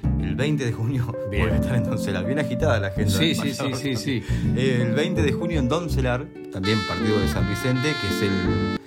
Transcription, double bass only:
X:1
M:4/4
L:1/16
Q:"Swing 16ths" 1/4=82
K:Cdor
V:1 name="Double bass" clef=bass
C,,4 z3 D,, D,,4 z2 G,,, z | G,,,4 z3 B,,, F,,,4 F,,2 D,,2 | C,,4 z3 D,, B,,,4 z2 G,,, z |]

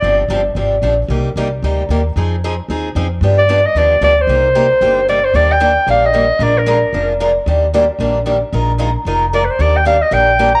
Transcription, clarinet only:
X:1
M:4/4
L:1/16
Q:"Swing" 1/4=226
K:Cm
V:1 name="Clarinet"
d2 z12 z2 | z16 | z16 | z2 d4 e2 d4 d2 c2- |
c12 d2 c2 | [K:Eb] d2 g6 f2 e6 | d2 B8 z6 | z16 |
z12 d3/2 _c/2 =c2 | d2 g2 f2 e2 g6 b2 |]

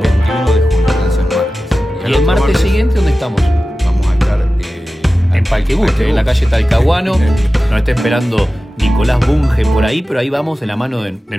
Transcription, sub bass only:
X:1
M:4/4
L:1/16
Q:"Swing 16ths" 1/4=72
K:Dm
V:1 name="Sub bass" clef=bass
D,, z D,, A,,,3 z4 A,,,2 C,,3 z | D,, z B,,, A,,,3 z2 F,,2 F,,,2 A,,,2 C,,2 | D,, z D,, A,,,3 z4 A,,,2 C,,3 z |]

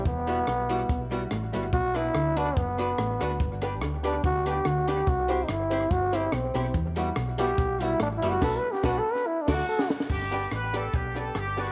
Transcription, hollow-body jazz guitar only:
X:1
M:4/4
L:1/8
Q:"Swing" 1/4=143
K:G
V:1 name="Hollow-body jazz guitar"
z [G,B,F] z [G,B,F] z [G,B,F] z [G,B,F] | z [DFB] z [DFB] z [DFB] z [DFB] | z [DGB] z [DGB] z [DGB] z [DGB] | z [EGc] z [EGc] z [EGc] z [EGc] |
z [G,B,F] z [G,B,F] z [G,B,F] z [G,B,F] | [DFB] z [DFB] z2 [FAd] z2 | z [GBd] z [GBd] z [GBd] z [GBd] |]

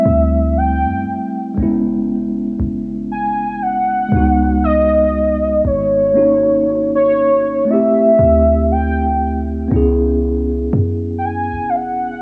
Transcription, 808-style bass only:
X:1
M:4/4
L:1/16
Q:"Swing 16ths" 1/4=59
K:F#mix
V:1 name="808-style bass" clef=bass
=D,,3 F,, z2 F,,,4 F,,,6 | C,,6 G,,,8 z2 | =D,,6 C,,4 F,,3 E,,,3 |]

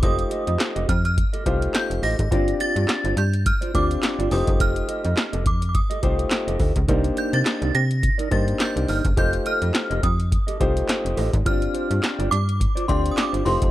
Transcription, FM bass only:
X:1
M:4/4
L:1/16
Q:"Swing 16ths" 1/4=105
K:Fmix
V:1 name="FM bass" clef=bass
F,,,2 z F,, z F,,, F,,3 z C,,2 z F,,, A,,, _A,,, | G,,,2 z G,, z G,,, G,,3 z D,,2 z G,,, F,,, ^F,,, | F,,,2 z F,, z F,,, F,,3 z C,,2 z F,,, D,, _D,, | C,,2 z C, z C,, C,3 z G,,2 z C,, G,,, ^F,,, |
F,,,2 z F,, z F,,, F,,3 z C,,2 z F,,, A,,, _A,,, | G,,,2 z G,, z G,,, G,,3 z D,,2 z G,,, F,,, ^F,,, |]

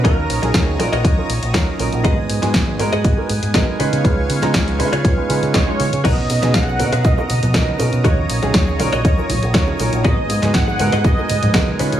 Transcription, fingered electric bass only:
X:1
M:4/4
L:1/16
Q:1/4=120
K:Abdor
V:1 name="Fingered electric bass" clef=bass
E,,2 B,,, B,,, E,,2 B,,, B,,, E,, z B,,, B,,, z2 B,,, B,,, | A,,,2 A,, A,, A,,,2 A,, A,, A,,, z A,, A,, A,,, z D, D, | D,,2 D, D, D,,2 D, D, D,, z D, D, D,, z D, D, | =B,,,2 =B,, B,, B,,,2 B,, B,, B,,, z B,, B,, B,,, z B,, B,, |
E,,2 B,,, B,,, E,,2 B,,, B,,, E,, z B,,, B,,, z2 B,,, B,,, | A,,,2 A,, A,, A,,,2 A,, A,, A,,, z A,, A,, A,,, z D, D, |]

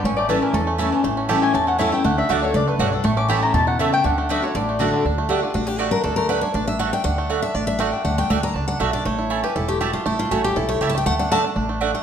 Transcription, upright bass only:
X:1
M:4/4
L:1/8
Q:1/4=240
K:D
V:1 name="Upright bass" clef=bass
A,,,4 E,,4 | A,,,4 E,,4 | D,,2 D,,2 C,,2 B,,,2 | A,,,4 E,,4 |
D,,4 A,,,4 | D,,4 A,,,4 | D,,4 A,,,4 | D,,4 A,,,4 |
D,,2 D,,2 C,,2 B,,,2 | A,,,4 E,,,4 | A,,,2 A,,,2 B,,,2 C,,2 | D,,4 A,,,4 |]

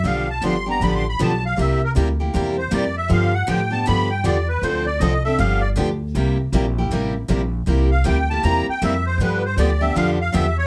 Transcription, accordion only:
X:1
M:4/4
L:1/8
Q:"Swing" 1/4=158
K:Gmix
V:1 name="Accordion"
f a c' _b (3=b c' b a f | e _B z3 c d e | f ^f g a b g d B | c d _e =e f d z2 |
z8 | z f g a _b g e c | B c d e f f e ^c |]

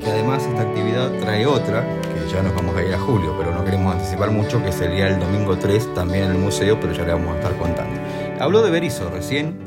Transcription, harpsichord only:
X:1
M:6/8
L:1/8
Q:3/8=76
K:D
V:1 name="Harpsichord"
[A,Fd]6 | [EB]3 [EB]3 | [DB]6 | [DA]6 |
[D,F,DAd]6- | [D,F,DAd]6 |]
V:2 name="Harpsichord" clef=bass
D,3 F,3 | E,6 | G,,6 | D,4- D, z |
z6 | z6 |]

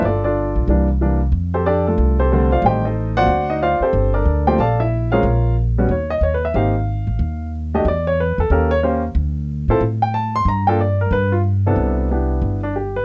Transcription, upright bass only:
X:1
M:4/4
L:1/8
Q:"Swing" 1/4=184
K:C
V:1 name="Upright bass" clef=bass
G,,,3 B,,, C,,4 | [K:F] F,,4 C,,4 | A,,,4 D,,3 z | G,,,2 D,,2 B,,,4 |
B,,,4 _E,,2 E,,2 | _A,,,3 =A,,, _E,,4 | E,,3 E,, _E,,4 | D,,3 A,, A,,4 |
G,,4 G,,4 | [K:Gmix] C,,4 G,,,4 |]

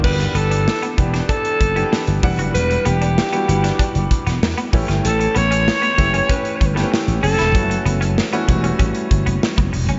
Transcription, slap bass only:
X:1
M:4/4
L:1/16
Q:1/4=96
K:Edor
V:1 name="Slap bass" clef=bass
G,,,2 G,,,3 z E,,,2 z2 F,,,2 z G,,, E,,, F,,, | E,,,2 E,,,3 z G,,,2 z F,,, z E,,, E,, z A,,, G,,, | A,,,2 A,,,3 z F,,,2 z2 G,,,2 z A,,, F,,, E,,, | F,,,2 F,,,3 z E,,,2 A,,, z G,,, F,,, z F,,, E,,, F,,, |]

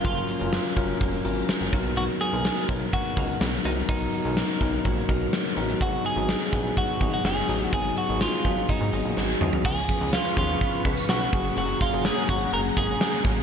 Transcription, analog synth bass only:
X:1
M:4/4
L:1/16
Q:1/4=125
K:Cblyd
V:1 name="Analog synth bass" clef=bass
G,,,2 z G,,,2 z G,,,2 F,,,2 A,,,2 G,,, G,,, =B,,,2- | =B,,,2 z B,,,2 z B,,,2 z2 D,,2 B,,,2 =C,,2 | =B,,,2 z B,,,2 z B,,,2 ^A,,,2 B,,,2 z2 =A,,,2 | A,,,2 z A,,,2 z B,,,2 z2 A,,,2 G,,,2 =A,,,2 |
A,,,2 z A,,,2 z A,,,2 z A,, A,,, B,,, A,,,2 =D,, z | D,,2 z D,,2 z E,,2 z2 D,,2 C,,2 G,,,2 | G,,,2 z G,,,2 z A,,,2 G,,,2 A,,,2 z2 =A,,,2 |]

